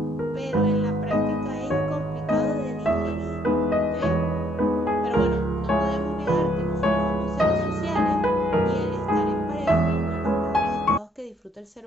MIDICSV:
0, 0, Header, 1, 2, 480
1, 0, Start_track
1, 0, Key_signature, 5, "minor"
1, 0, Tempo, 700117
1, 362, Time_signature, 4, 2, 24, 8
1, 362, Tempo, 588813
1, 1802, Tempo, 574163
1, 3722, Tempo, 561798
1, 7082, Tempo, 574163
1, 8522, Tempo, 613497
1, 9096, End_track
2, 0, Start_track
2, 0, Title_t, "Grand piano"
2, 0, Program_c, 0, 0
2, 0, Control_c, 0, 64, 127
2, 0, Note_on_c, 0, 39, 26
2, 0, Note_on_c, 0, 56, 22
2, 0, Note_on_c, 0, 59, 21
2, 0, Note_on_c, 0, 63, 25
2, 0, Note_on_c, 0, 68, 46
2, 131, Note_on_c, 0, 70, 42
2, 132, Note_off_c, 0, 68, 0
2, 338, Note_off_c, 0, 56, 0
2, 339, Note_off_c, 0, 59, 0
2, 341, Note_off_c, 0, 63, 0
2, 362, Note_off_c, 0, 70, 0
2, 363, Note_on_c, 0, 71, 53
2, 373, Control_c, 0, 64, 0
2, 373, Note_on_c, 0, 32, 37
2, 377, Note_on_c, 0, 44, 40
2, 380, Note_off_c, 0, 39, 0
2, 483, Control_c, 0, 64, 127
2, 834, Note_on_c, 0, 75, 65
2, 844, Note_off_c, 0, 71, 0
2, 848, Note_on_c, 0, 56, 32
2, 850, Note_on_c, 0, 59, 29
2, 852, Note_on_c, 0, 63, 33
2, 1297, Note_off_c, 0, 56, 0
2, 1298, Note_off_c, 0, 59, 0
2, 1299, Note_off_c, 0, 63, 0
2, 1304, Note_off_c, 0, 32, 0
2, 1306, Note_off_c, 0, 44, 0
2, 1321, Note_on_c, 0, 73, 54
2, 1322, Note_off_c, 0, 75, 0
2, 1328, Note_on_c, 0, 32, 32
2, 1330, Note_on_c, 0, 44, 34
2, 1795, Note_on_c, 0, 75, 60
2, 1799, Note_off_c, 0, 73, 0
2, 1802, Note_on_c, 0, 59, 29
2, 1803, Note_on_c, 0, 56, 29
2, 1806, Note_on_c, 0, 63, 31
2, 2249, Note_off_c, 0, 59, 0
2, 2250, Note_off_c, 0, 56, 0
2, 2251, Note_off_c, 0, 63, 0
2, 2254, Note_off_c, 0, 32, 0
2, 2255, Note_off_c, 0, 44, 0
2, 2273, Note_on_c, 0, 76, 67
2, 2279, Note_off_c, 0, 75, 0
2, 2282, Note_on_c, 0, 40, 43
2, 2284, Note_on_c, 0, 28, 38
2, 2296, Control_c, 0, 64, 0
2, 2410, Control_c, 0, 64, 127
2, 2762, Note_off_c, 0, 76, 0
2, 2767, Note_on_c, 0, 71, 63
2, 2776, Note_on_c, 0, 59, 31
2, 2779, Note_on_c, 0, 56, 32
2, 2779, Note_on_c, 0, 63, 33
2, 2992, Note_on_c, 0, 75, 63
2, 3006, Note_off_c, 0, 71, 0
2, 3218, Note_off_c, 0, 40, 0
2, 3219, Note_off_c, 0, 28, 0
2, 3219, Note_off_c, 0, 59, 0
2, 3220, Note_off_c, 0, 56, 0
2, 3220, Note_off_c, 0, 63, 0
2, 3240, Note_off_c, 0, 75, 0
2, 3246, Note_on_c, 0, 73, 60
2, 3253, Note_on_c, 0, 28, 37
2, 3259, Note_on_c, 0, 40, 36
2, 3718, Note_on_c, 0, 71, 59
2, 3722, Note_off_c, 0, 73, 0
2, 3727, Note_on_c, 0, 59, 32
2, 3729, Note_on_c, 0, 56, 31
2, 3732, Note_on_c, 0, 63, 33
2, 3958, Note_off_c, 0, 71, 0
2, 3958, Note_on_c, 0, 68, 59
2, 4164, Note_off_c, 0, 59, 0
2, 4165, Note_off_c, 0, 56, 0
2, 4167, Note_off_c, 0, 63, 0
2, 4170, Note_off_c, 0, 28, 0
2, 4173, Note_off_c, 0, 40, 0
2, 4187, Note_on_c, 0, 70, 69
2, 4195, Note_off_c, 0, 68, 0
2, 4198, Note_on_c, 0, 37, 44
2, 4203, Note_on_c, 0, 25, 42
2, 4210, Control_c, 0, 64, 0
2, 4318, Control_c, 0, 64, 127
2, 4660, Note_on_c, 0, 73, 67
2, 4664, Note_off_c, 0, 70, 0
2, 4665, Note_on_c, 0, 56, 35
2, 4668, Note_on_c, 0, 64, 34
2, 4672, Note_on_c, 0, 68, 38
2, 5123, Note_off_c, 0, 56, 0
2, 5125, Note_off_c, 0, 64, 0
2, 5127, Note_off_c, 0, 68, 0
2, 5132, Note_off_c, 0, 37, 0
2, 5134, Note_off_c, 0, 25, 0
2, 5155, Note_off_c, 0, 73, 0
2, 5158, Note_on_c, 0, 71, 67
2, 5165, Note_on_c, 0, 25, 42
2, 5165, Note_on_c, 0, 37, 40
2, 5636, Note_on_c, 0, 73, 71
2, 5640, Note_on_c, 0, 56, 33
2, 5645, Note_off_c, 0, 71, 0
2, 5646, Note_on_c, 0, 64, 35
2, 5653, Note_on_c, 0, 68, 37
2, 6083, Note_off_c, 0, 56, 0
2, 6086, Note_off_c, 0, 64, 0
2, 6089, Note_off_c, 0, 68, 0
2, 6094, Note_off_c, 0, 25, 0
2, 6094, Note_off_c, 0, 37, 0
2, 6115, Note_off_c, 0, 73, 0
2, 6120, Note_on_c, 0, 75, 82
2, 6126, Note_on_c, 0, 23, 48
2, 6126, Note_on_c, 0, 35, 51
2, 6132, Control_c, 0, 64, 0
2, 6254, Control_c, 0, 64, 127
2, 6595, Note_on_c, 0, 68, 68
2, 6602, Note_off_c, 0, 75, 0
2, 6607, Note_on_c, 0, 56, 37
2, 6614, Note_on_c, 0, 63, 38
2, 6837, Note_off_c, 0, 68, 0
2, 6837, Note_on_c, 0, 71, 74
2, 7051, Note_off_c, 0, 56, 0
2, 7054, Note_off_c, 0, 63, 0
2, 7057, Note_off_c, 0, 23, 0
2, 7057, Note_off_c, 0, 35, 0
2, 7080, Note_off_c, 0, 71, 0
2, 7085, Note_on_c, 0, 70, 68
2, 7092, Note_on_c, 0, 23, 42
2, 7092, Note_on_c, 0, 35, 44
2, 7549, Note_on_c, 0, 68, 61
2, 7560, Note_on_c, 0, 56, 37
2, 7564, Note_on_c, 0, 63, 36
2, 7565, Note_off_c, 0, 70, 0
2, 7796, Note_off_c, 0, 68, 0
2, 8008, Note_off_c, 0, 56, 0
2, 8010, Note_off_c, 0, 63, 0
2, 8019, Note_off_c, 0, 23, 0
2, 8019, Note_off_c, 0, 35, 0
2, 8044, Note_on_c, 0, 76, 76
2, 8055, Note_on_c, 0, 40, 54
2, 8058, Control_c, 0, 64, 0
2, 8060, Note_on_c, 0, 28, 50
2, 8195, Control_c, 0, 64, 127
2, 8524, Note_on_c, 0, 56, 39
2, 8527, Note_on_c, 0, 61, 40
2, 8529, Note_on_c, 0, 71, 41
2, 8757, Note_on_c, 0, 80, 75
2, 8761, Note_off_c, 0, 76, 0
2, 8974, Note_off_c, 0, 56, 0
2, 8976, Note_off_c, 0, 61, 0
2, 8977, Note_off_c, 0, 71, 0
2, 8983, Note_off_c, 0, 40, 0
2, 8985, Note_off_c, 0, 28, 0
2, 9003, Note_off_c, 0, 80, 0
2, 9013, Note_on_c, 0, 85, 73
2, 9020, Note_on_c, 0, 40, 39
2, 9022, Note_on_c, 0, 28, 44
2, 9096, Note_off_c, 0, 28, 0
2, 9096, Note_off_c, 0, 40, 0
2, 9096, Note_off_c, 0, 85, 0
2, 9096, End_track
0, 0, End_of_file